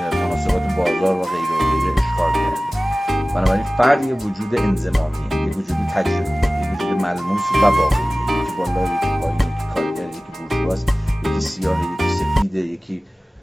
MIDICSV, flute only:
0, 0, Header, 1, 2, 480
1, 0, Start_track
1, 0, Tempo, 742574
1, 1755, Time_signature, 4, 2, 24, 8
1, 8029, End_track
2, 0, Start_track
2, 0, Title_t, "Flute"
2, 0, Program_c, 0, 73
2, 0, Note_on_c, 0, 79, 100
2, 82, Note_off_c, 0, 79, 0
2, 96, Note_on_c, 0, 77, 86
2, 568, Note_on_c, 0, 79, 88
2, 578, Note_off_c, 0, 77, 0
2, 802, Note_off_c, 0, 79, 0
2, 811, Note_on_c, 0, 84, 119
2, 1288, Note_on_c, 0, 82, 102
2, 1298, Note_off_c, 0, 84, 0
2, 1761, Note_off_c, 0, 82, 0
2, 1771, Note_on_c, 0, 79, 101
2, 2217, Note_off_c, 0, 79, 0
2, 2247, Note_on_c, 0, 79, 76
2, 2694, Note_off_c, 0, 79, 0
2, 3690, Note_on_c, 0, 79, 95
2, 3921, Note_on_c, 0, 77, 93
2, 3931, Note_off_c, 0, 79, 0
2, 4358, Note_on_c, 0, 80, 71
2, 4368, Note_off_c, 0, 77, 0
2, 4404, Note_on_c, 0, 79, 93
2, 4414, Note_off_c, 0, 80, 0
2, 4643, Note_on_c, 0, 84, 110
2, 4653, Note_off_c, 0, 79, 0
2, 5118, Note_off_c, 0, 84, 0
2, 5123, Note_on_c, 0, 82, 94
2, 5604, Note_on_c, 0, 79, 100
2, 5614, Note_off_c, 0, 82, 0
2, 6076, Note_off_c, 0, 79, 0
2, 6080, Note_on_c, 0, 79, 74
2, 6530, Note_off_c, 0, 79, 0
2, 7519, Note_on_c, 0, 82, 97
2, 7738, Note_off_c, 0, 82, 0
2, 7757, Note_on_c, 0, 82, 87
2, 8029, Note_off_c, 0, 82, 0
2, 8029, End_track
0, 0, End_of_file